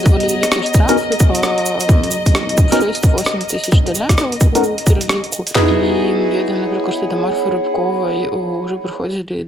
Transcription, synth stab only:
X:1
M:4/4
L:1/16
Q:"Swing 16ths" 1/4=131
K:C#dor
V:1 name="Synth stab"
z6 z [B,CDFA] z8 | z6 z [B,CDFA] z8 | z6 z [B,CDFA] z8 | [B,DEFG]16- |
[B,DEFG]16 |]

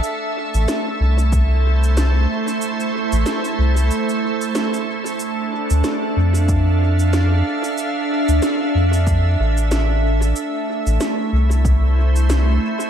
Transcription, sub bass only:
X:1
M:4/4
L:1/16
Q:"Swing 16ths" 1/4=93
K:Dm
V:1 name="Sub bass" clef=bass
z3 A,,, z2 C,,8 z2 | z3 A,,, z2 C,,2 z8 | z3 D,, z2 F,,8 z2 | z3 D,, z2 F,,4 A,,,6 |
z3 A,,, z2 C,,8 z2 |]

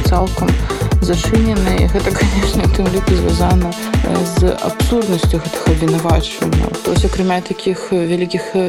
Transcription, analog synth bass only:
X:1
M:4/4
L:1/16
Q:1/4=139
K:none
V:1 name="Analog synth bass" clef=bass
z A,,, A,,, A,,, z A,,, A,,, A,,, z A,,, A,,, A,,, z G,,, G,,, G,,, | z G,,, G,,, G,,, z A,,, A,,, A,,, z E,,, E,,, E,,, z D,, D,, D,, | z16 | z16 |
A,,,2 z12 z2 |]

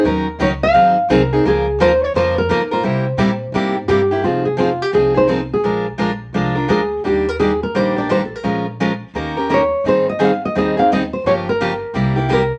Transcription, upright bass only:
X:1
M:4/4
L:1/8
Q:"Swing" 1/4=171
K:Fm
V:1 name="Upright bass" clef=bass
E,,2 D,,2 A,,,2 C,,2 | D,,2 E,,2 F,,2 A,,2 | C,2 B,,2 A,,2 G,,2 | F,,,4 C,,4 |
B,,,2 B,,,2 C,,2 =D,,2 | E,,4 B,,,4 | B,,,4 E,,4 | A,,,4 E,,4 |
G,,,4 C,,4 |]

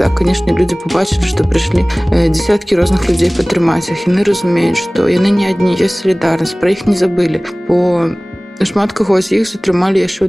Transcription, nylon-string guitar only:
X:1
M:4/4
L:1/16
Q:1/4=141
K:Bbphr
V:1 name="Nylon-string guitar"
B2 A2 A2 B2 A3 G A2 B2 | B2 A2 A2 B2 z2 A2 F4 | =B2 ^A2 A2 B2 A3 _A ^A2 B2 | =B2 ^A2 A2 B2 z2 A2 ^F4 |
F12 z4 | z16 |]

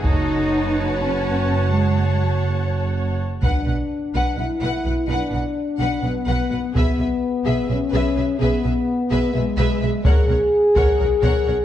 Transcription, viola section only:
X:1
M:7/8
L:1/8
Q:1/4=127
K:F#dor
V:1 name="Viola section"
[cf]6- [cf]- | [cf]6 z | [K:Bdor] B B z B B B B | B B z B B B B |
G G z G G G G | G G z G G G G | ^A A z A A A A |]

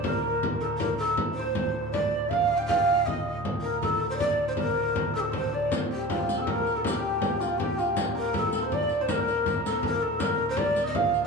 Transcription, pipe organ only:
X:1
M:3/4
L:1/8
Q:1/4=159
K:Dphr
V:1 name="Pipe organ" clef=bass
[D,,A,,]6 | [D,,A,,]6- | [D,,A,,]6- | [D,,A,,]6- |
[D,,A,,]6 | [D,,A,,]6- | [D,,A,,]6- | [D,,A,,]6- |
[D,,A,,]6 | [D,,A,,]6 |]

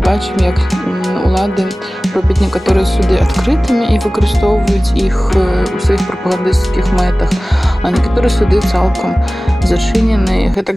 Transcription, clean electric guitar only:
X:1
M:4/4
L:1/16
Q:"Swing 16ths" 1/4=91
K:Bbphr
V:1 name="Clean electric guitar"
[Gg]4 [Aa]2 [cc']6- [cc'] z3 | [Ff]3 [Aa] [Ff]2 [Ff]2 [Aa] [Aa] [Ff]6 | [Gg]4 [Aa]2 [cc']6- [cc'] z3 | [Ff]3 [Aa] [Ff]2 [Ff]2 [Aa] [Aa] [Ff]6 |]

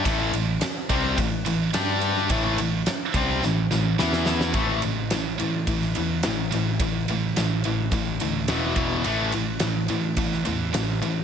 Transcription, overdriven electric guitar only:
X:1
M:4/4
L:1/8
Q:1/4=107
K:Am
V:1 name="Overdriven electric guitar" clef=bass
[A,,E,A,] [A,,E,] z [C,G,C] [A,,E,] [A,,E,] [G,DG]2 | [A,,E,A,] [A,,E,] z [C,G,C] [A,,E,] [A,,E,] [E,B,E]2 | [A,,E,A,] [A,,E,] [A,,E,] [A,,E,] [A,,E,] [A,,E,] [A,,E,] [A,,E,] | [A,,E,] [A,,E,] [A,,E,] [A,,E,] [A,,E,] [A,,E,] [E,,B,,E,] [E,,B,,E,] |
[A,,E,A,] [A,,E,] [A,,E,] [A,,E,] [A,,E,] [A,,E,] [A,,E,] [A,,E,] |]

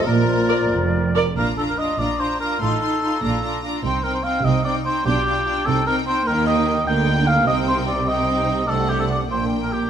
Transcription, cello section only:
X:1
M:6/8
L:1/8
Q:3/8=98
K:Bb
V:1 name="Cello section" clef=bass
B,,3 F,,3 | B,,3 B,,3 | A,,3 B,,3 | C,3 C,3 |
=B,,3 C,3 | [K:Cdor] E,3 D,3 | C,6 | C,3 B,,3 |]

